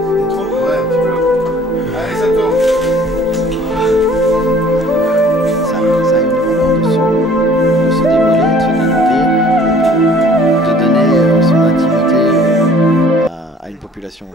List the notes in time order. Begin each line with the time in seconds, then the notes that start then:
Already playing: E3 A3 C4 E4 G4 A4
0.51 C5
0.90 B4
2.10 A4
2.50 C5
3.69 A4
4.08 C5
4.88 D5
5.65 C5
6.85 A4
7.25 C5
8.04 E5
8.42 G5
8.79 F#5
9.57 E5
9.97 E5
10.37 D5
11.12 C5
11.51 E5
11.92 D5
12.71 C5
13.09 C5